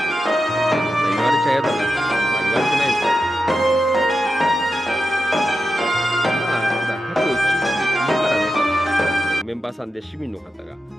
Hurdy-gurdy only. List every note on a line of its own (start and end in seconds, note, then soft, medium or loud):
0.00 0.11 G5 medium
0.11 0.26 F5 medium
0.26 0.72 D#5 medium
0.72 1.12 D5 medium
1.12 1.20 C6 medium
1.20 1.53 A#5 loud
1.65 1.79 G#5 loud
1.79 1.97 G5 medium
1.97 2.11 F5 medium
2.11 2.57 G5 loud
2.57 3.04 G#5 loud
3.04 3.35 A#5 loud
3.49 3.95 C6 loud
3.95 4.10 A#5 loud
4.10 4.26 G#5 medium
4.26 4.41 G5 medium
4.41 4.72 A#5 loud
4.72 4.88 G#5 medium
4.88 5.33 G5 medium
5.32 5.48 G#5 loud
5.48 5.78 G5 medium
5.78 6.25 F5 loud
6.25 6.86 G5 medium
7.18 7.65 G5 loud
7.65 7.80 G#5 medium
7.80 7.96 G5 medium
7.96 8.10 F5 medium
8.10 8.55 D#5 loud
8.55 8.87 D5 medium
8.87 9.01 G5 loud
9.01 9.41 G5 loud